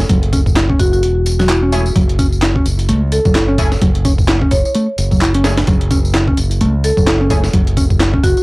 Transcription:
0.00 tambourine
0.09 F#1 F#3, kick, closed hi-hat, tambourine
0.23 closed hi-hat
0.33 C#4, kick, closed hi-hat, tambourine
0.46 kick, tambourine
0.56 E4, snare, clap, closed hi-hat, tambourine
0.70 C#4, kick
0.79 F#1 F#4, kick, closed hi-hat, tambourine
0.93 F#4, tambourine
1.03 E1, closed hi-hat, tambourine
1.26 closed hi-hat, tambourine
1.39 F#3 F#4, snare, tambourine
1.49 E4, clap, closed hi-hat, tambourine
1.63 C#4
1.72 A3 C#4 E4 G#4, closed hi-hat, tambourine
1.86 tambourine
1.96 F#1 F#3, kick, closed hi-hat, tambourine
2.09 closed hi-hat
2.19 C#4, kick, closed hi-hat, tambourine
2.32 tambourine
2.42 E4, snare, clap, closed hi-hat, tambourine
2.56 C#4, kick
2.66 F#1, closed hi-hat, tambourine
2.79 closed hi-hat, tambourine
2.89 C#2 A3, closed hi-hat, tambourine
3.12 A4, closed hi-hat, tambourine
3.25 F#1 F#3, kick, tambourine
3.35 E4, snare, clap, closed hi-hat, tambourine
3.49 C#4
3.58 A3 C#4 E4 G#4, kick, closed hi-hat, tambourine
3.72 snare, tambourine
3.82 F#1 F#3, kick, closed hi-hat, tambourine
3.95 closed hi-hat
4.05 C#4, kick, closed hi-hat, tambourine
4.18 kick, tambourine
4.28 E4, snare, clap, closed hi-hat, tambourine
4.42 C#4, kick
4.51 F#1 C#5, kick, closed hi-hat, tambourine
4.65 C#5, tambourine
4.74 A3, closed hi-hat, tambourine
4.98 F#1, closed hi-hat, tambourine
5.11 F#3, kick, tambourine
5.21 E4, clap, tambourine
5.34 C#4, closed hi-hat
5.44 A3 C#4 E4 G#4, snare, closed hi-hat, tambourine
5.58 snare, closed hi-hat, tambourine
5.67 F#1 F#3, kick, closed hi-hat, tambourine
5.81 closed hi-hat
5.91 C#4, kick, closed hi-hat, tambourine
6.05 tambourine
6.14 E4, snare, clap, closed hi-hat
6.28 C#4, kick
6.37 F#1, closed hi-hat, tambourine
6.51 closed hi-hat, tambourine
6.61 C#2 A3, closed hi-hat, tambourine
6.84 A4, closed hi-hat, tambourine
6.97 F#1 F#3, kick, tambourine
7.07 E4, snare, clap, closed hi-hat
7.21 C#4
7.30 A3 C#4 E4 G#4, kick, closed hi-hat, tambourine
7.44 snare, tambourine
7.54 F#1 F#3, kick, closed hi-hat
7.67 closed hi-hat
7.77 C#4, kick, closed hi-hat, tambourine
7.90 kick, tambourine
8.00 E4, snare, clap, closed hi-hat, tambourine
8.14 C#4, kick
8.23 F#1 F#4, kick, closed hi-hat, tambourine
8.37 F#4, tambourine

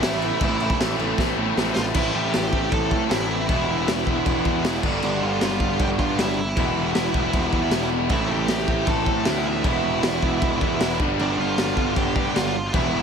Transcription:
Already playing: A2 E3 A3 C4 E4
0.02 A1 A2 E3 A3 C4 E4 E5, snare, crash
0.22 A2 E3 A3 C4 E4, crash
0.41 A1 A2 E3 A3 C4 E4 E5, kick, crash
0.60 A2 E3 A3 C4 E4, crash
0.70 kick
0.79 A1 A2 E3 A3 C4 E4, snare, crash
0.99 A1 A2 E3 A3 C4 E4, crash
1.18 A1 A2 E3 A3 C4 E4, kick, snare
1.37 A1 A2 E3 A3 C4 E4
1.57 A1 A2 E3 A3 C4 E4, snare
1.75 A1 A2 E3 C4 F4 F5, snare
1.79 A3 E4
1.94 A1 A2 E3 A3 C4 E4 E5, kick, crash
1.98 E4
2.14 A1 G4 G5
2.33 A1, snare, crash
2.53 A1 A2 E3 A3 C4 E4, kick
2.72 A1 A4 A5, kick, crash
2.91 A2, kick
3.11 A1 A2 E3 A3 C4 E4 E5, snare, crash
3.30 E4 E5
3.49 E1 E2 B2 E3 G#3 B3 E4, kick, crash
3.69 E1
3.88 E1, snare, crash
4.07 E1 E3 G#3 B3 E4, kick
4.26 E1, kick, crash
4.45 E2, kick
4.64 E1 E3 G#3 B3 E4, snare, crash
4.83 G1 G2 D3 G3 B3 D4, kick, crash
5.02 G1 D4 D5, crash
5.23 G1 F4 F5
5.41 G1 G2 D3 G3 B3 D4, snare, crash
5.60 G1, kick
5.80 G1 G4 G5, kick, crash
5.99 G2 D3 G3 B3 D4 F4 F5, kick
6.18 G1 E4 E5, snare, crash
6.39 E4 E5
6.57 E1 E2 B2 E3 G3 B3 E4, kick, crash
6.76 E1
6.95 E1, snare, crash
7.14 E1 E3 G3 B3 E4, kick
7.33 E1, kick, crash
7.52 E2, kick
7.71 E1 E3 G3 B3, snare, crash
7.76 E4
8.09 A1 A2 E3 A3 C4 E4 E5, kick, crash
8.30 A1 G4 G5
8.48 A1, snare, crash
8.68 A1 A2 E3 A3 C4 E4, kick
8.86 A1 A4 A5, kick, crash
9.06 A2, kick
9.25 D2 A2 E3 A3 E4, snare, crash
9.29 C4 E4 E5
9.47 E4 E5
9.64 E1 E2 B2 E3 G#3 B3 E4, kick, crash
9.83 E1
10.03 E1, snare, crash
10.22 E1 E3 G#3 B3 E4, kick
10.42 E1, kick, crash
10.61 E2, kick
10.80 E1 E3 G#3 B3 E4, snare, crash
11.00 G1 G2 D3 G3 B3, kick
11.04 D4
11.19 G1 D4 D5, crash
11.38 G1 F4 F5
11.58 G1 G2 D3 G3 B3 D4, snare, crash
11.77 G1, kick
11.96 G1 G4 G5, kick, crash
12.16 G2 D3 G3 B3 D4, kick
12.35 G1 F4 F5, snare, crash
12.73 E1 E2 B2 E3 G3 B3 E4 E5, kick, crash
12.93 E1

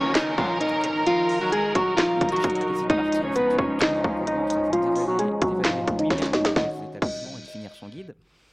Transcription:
Already playing: F#1 D#3 C#4 A#4 C#5, downlifter
0.15 D#4 D#5, snare, clap, closed hi-hat
0.38 D#1 F3 F4, kick
0.60 D#4 D#5, closed hi-hat
0.84 C#1, closed hi-hat
1.06 F3 D#4 F4, closed hi-hat
1.29 open hi-hat
1.41 F#3 F#4
1.52 G#3 G#4, closed hi-hat
1.75 D#1 F#3 F#4, kick, closed hi-hat
1.97 F3 F4, snare, clap, closed hi-hat
2.21 D#1, kick, closed hi-hat
2.29 F#4, closed hi-hat
2.33 F#3, closed hi-hat
2.44 D#1, kick, closed hi-hat
2.50 closed hi-hat
2.55 closed hi-hat
2.61 closed hi-hat
2.90 C#2 F3 C#4 D#4 D#5, kick, closed hi-hat
3.12 closed hi-hat
3.24 C#4 C#5
3.36 B3 B4, closed hi-hat
3.58 C#2 C#4 C#5, kick
3.81 D#4 D#5, snare, clap, closed hi-hat
4.04 C#2 F3 F4, kick
4.27 D#4 D#5, closed hi-hat
4.50 closed hi-hat
4.73 F3 F4, closed hi-hat
4.96 open hi-hat
5.08 F#3 F#4
5.19 G#3 G#4, closed hi-hat
5.42 C#2 F#3 F#4, kick, closed hi-hat
5.65 G#2 F3 F4, snare, clap, closed hi-hat
5.87 C#2, kick, closed hi-hat
5.99 D#4 D#5, closed hi-hat
6.10 C#2 C#4 C#5, kick, snare, closed hi-hat
6.18 snare, closed hi-hat
6.26 closed hi-hat
6.33 D#4 D#5, snare
6.45 B1, snare
6.56 D#1 D#3 C#4 F#4 D#5, kick, snare
7.02 D#1 D#5, kick, crash

